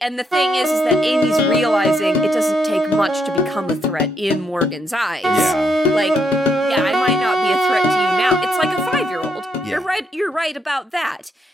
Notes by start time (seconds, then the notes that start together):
0.32 F#4
0.64 D#4
0.91 F#4
1.22 D#4
1.39 C#4
1.54 C#4
1.85 D#4
2.15 C#4 D#4
2.92 D#4
3.08 C#4
3.38 F#4
3.69 D#4
3.84 C#4
4.00 C#4
4.30 D#4
4.61 C#4
5.24 F#4
5.38 D#4
5.53 D#4
5.85 F#4
6.15 C#4 D#4
6.32 C#4
6.46 C#4
6.77 D#4
6.93 F#4
7.08 C#4
7.84 D#4
8.31 F#4
8.63 D#4
8.78 C#4
8.93 C#4
9.23 D#4
9.54 C#4
10.32 D#4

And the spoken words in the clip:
And the thing is, is that Amy's realizing it doesn't take much to become a threat in Morgan's eyes. Yeah. Like, yeah, I might not be a threat to you now. It's like a five year old. Yeah. You're right. You're right about that.